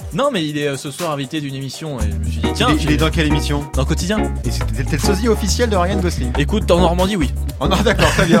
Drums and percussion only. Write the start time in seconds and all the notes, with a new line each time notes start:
2.00 cajon bass, cabasa
2.25 cajon slap
2.43 cajon bass, cabasa
2.68 cabasa
2.87 cajon bass, cajon slap
3.11 cajon slap, cabasa
3.30 cajon bass, cabasa
3.74 cajon bass, cabasa
3.99 cajon slap, cabasa
4.18 cajon bass
4.44 cabasa
4.61 cajon bass, cajon slap
4.86 cajon slap, cabasa
5.05 cajon bass, cabasa
5.48 cajon bass
5.73 cajon slap
5.91 cajon bass
6.35 cajon bass, cajon slap
6.59 cajon slap
6.78 cajon bass
7.21 cajon bass
7.47 cajon slap
7.65 cajon bass
8.08 cajon bass, cajon slap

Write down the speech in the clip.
Non, mais il est euh, ce soir invité d'une émission et je me suis dit, tiens, il, est, il est dans quelle émission dans le quotidien. Et c'était le sosie officiel de Ryan Gosling. Écoute, en Normandie, oui. Oh non, d'accord, très bien.